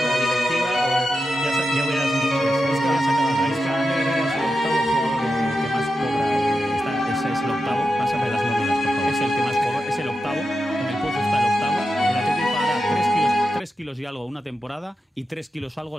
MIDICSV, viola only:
0, 0, Header, 1, 2, 480
1, 0, Start_track
1, 0, Key_signature, 5, "minor"
1, 0, Tempo, 786370
1, 694, Time_signature, 4, 2, 24, 8
1, 1661, Tempo, 817439
1, 3581, Tempo, 837989
1, 4541, Tempo, 864553
1, 6461, Tempo, 827586
1, 7897, End_track
2, 0, Start_track
2, 0, Title_t, "Viola"
2, 0, Program_c, 0, 41
2, 0, Note_on_c, 0, 71, 66
2, 689, Note_on_c, 0, 70, 75
2, 698, Note_off_c, 0, 71, 0
2, 1167, Note_off_c, 0, 70, 0
2, 1170, Note_on_c, 0, 70, 64
2, 2129, Note_on_c, 0, 73, 76
2, 2137, Note_off_c, 0, 70, 0
2, 2630, Note_off_c, 0, 73, 0
2, 2633, Note_on_c, 0, 67, 72
2, 3087, Note_off_c, 0, 67, 0
2, 3114, Note_on_c, 0, 67, 67
2, 3570, Note_off_c, 0, 67, 0
2, 3574, Note_on_c, 0, 61, 58
2, 4041, Note_off_c, 0, 61, 0
2, 4058, Note_on_c, 0, 61, 58
2, 4541, Note_on_c, 0, 59, 56
2, 4549, Note_off_c, 0, 61, 0
2, 4979, Note_off_c, 0, 59, 0
2, 5024, Note_on_c, 0, 61, 67
2, 5502, Note_on_c, 0, 59, 53
2, 5511, Note_off_c, 0, 61, 0
2, 5978, Note_on_c, 0, 61, 62
2, 5987, Note_off_c, 0, 59, 0
2, 6460, Note_off_c, 0, 61, 0
2, 6707, Note_on_c, 0, 59, 75
2, 7186, Note_off_c, 0, 59, 0
2, 7204, Note_on_c, 0, 59, 75
2, 7664, Note_off_c, 0, 59, 0
2, 7671, Note_on_c, 0, 59, 64
2, 7897, Note_off_c, 0, 59, 0
2, 7897, End_track
0, 0, End_of_file